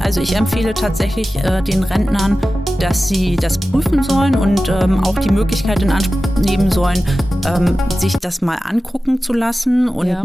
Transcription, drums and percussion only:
0.05 kick
0.29 open hi-hat
0.53 kick
0.76 open hi-hat
0.89 low conga
1.00 kick
1.24 open hi-hat
1.48 kick
1.72 open hi-hat, low conga
1.95 kick
2.19 open hi-hat
2.43 kick
2.67 open hi-hat
2.79 low conga
2.91 kick
3.14 open hi-hat
3.38 kick
3.50 low conga
3.62 open hi-hat
3.74 low conga
3.86 kick
4.10 open hi-hat
4.33 kick
4.57 open hi-hat
4.69 low conga
4.81 kick
5.05 open hi-hat
5.29 kick
5.52 open hi-hat, low conga
5.76 kick, shaker
5.88 shaker
6.00 open hi-hat, shaker
6.12 shaker
6.24 kick, shaker
6.36 shaker
6.48 open hi-hat, shaker
6.60 low conga, shaker
6.71 kick, shaker
6.84 shaker
6.95 open hi-hat, shaker
7.07 shaker
7.19 kick, shaker
7.31 low conga, shaker
7.43 open hi-hat, shaker
7.55 low conga, shaker
7.67 kick, shaker
7.79 shaker
7.91 open hi-hat, shaker
8.03 shaker
8.14 kick, shaker

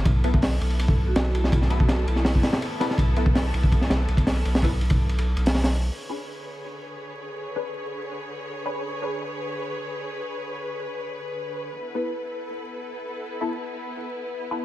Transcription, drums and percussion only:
0.05 kick, ride
0.24 ride
0.34 kick
0.42 snare, open hi-hat
0.61 ride
0.70 ride
0.79 ride
0.88 kick
1.16 snare, ride
1.35 ride
1.44 snare
1.52 kick, ride
1.62 snare
1.70 ride
1.80 kick
1.89 snare, ride
2.08 ride
2.16 snare
2.25 snare, open hi-hat
2.35 kick
2.43 snare, open hi-hat
2.53 snare
2.62 ride
2.81 snare, ride
2.91 snare
2.98 kick, ride
3.16 ride
3.26 kick
3.35 snare, open hi-hat
3.54 ride
3.63 kick
3.72 kick, ride
3.81 snare
3.90 snare, ride
4.08 ride
4.17 kick, ride
4.27 snare, open hi-hat
4.45 ride
4.55 snare, open hi-hat
4.62 kick, ride
4.81 ride
4.90 kick, ride
5.09 ride
5.18 ride
5.37 ride
5.46 snare, open hi-hat
5.54 snare, open hi-hat
5.64 snare, open hi-hat

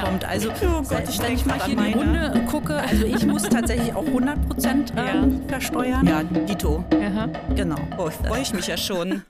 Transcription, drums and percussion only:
0.05 bombo rim, cowbell, djembe tone
0.21 bombo rim
0.34 djembe slap, djembe tone, high conga, low conga
0.49 bombo rim, cowbell, djembe slap, djembe tone, high conga
0.62 bombo rim, bombo low, djembe slap, djembe tone, high conga, djembe bass
0.77 bombo rim, djembe slap, high conga
0.91 cowbell, djembe tone, high conga, low conga
1.06 bombo rim, djembe slap
1.19 djembe slap, djembe tone
1.21 djembe slap
1.34 bombo rim, bombo low, djembe slap, djembe bass
1.48 bombo rim, cowbell, djembe slap, low conga
1.65 low conga
1.77 cowbell, djembe slap, high conga
1.92 bombo rim, djembe slap, djembe tone, high conga
2.06 bombo low, djembe bass, low conga
2.21 bombo rim, djembe slap, high conga
2.35 bombo rim, cowbell, djembe slap
2.49 djembe tone
2.64 low conga
2.78 bombo rim, cowbell, djembe slap, high conga
2.92 bombo rim, bombo low, djembe bass
3.07 djembe tone, high conga
3.21 cowbell, low conga
3.35 bombo rim, high conga
3.50 djembe slap
3.65 bombo low, djembe tone, djembe bass
3.77 bombo rim, cowbell, high conga, low conga
3.93 high conga
4.06 cowbell
4.22 bombo rim, djembe slap, djembe tone
4.36 bombo low, low conga, djembe bass
4.51 bombo rim, djembe slap, high conga
4.64 bombo rim, cowbell, djembe slap
4.79 djembe tone
4.93 low conga
5.07 bombo rim, cowbell, djembe slap, high conga
5.21 bombo rim, bombo low, djembe bass
5.36 high conga, djembe tone
5.49 cowbell, low conga
5.64 bombo rim, high conga
5.93 bombo low, djembe tone, djembe bass
6.06 bombo rim, cowbell, high conga, low conga
6.22 high conga
6.34 cowbell
6.49 bombo rim, djembe slap, djembe tone
6.63 bombo low, djembe bass, low conga
6.78 bombo rim, djembe slap, high conga
6.91 bombo rim, cowbell, djembe slap
7.07 djembe tone
7.20 low conga
7.34 bombo rim, cowbell, djembe slap, high conga
7.49 bombo rim, bombo low, djembe bass
7.64 djembe tone, high conga
7.77 cowbell, low conga
7.92 bombo rim, high conga
8.06 djembe slap
8.20 bombo low, djembe tone, djembe bass
8.33 bombo rim, cowbell, high conga, low conga
8.50 high conga
8.63 cowbell
8.78 djembe slap, djembe tone

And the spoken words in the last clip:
kommt. Also oh Gott, ich wenn ich mal hier in die Runde gucke, also ich muss tatsächlich auch 100 Prozent ähm, ja. versteuern. Ja, Dito. Aha. Genau. Oh, freue ich mich ja schon.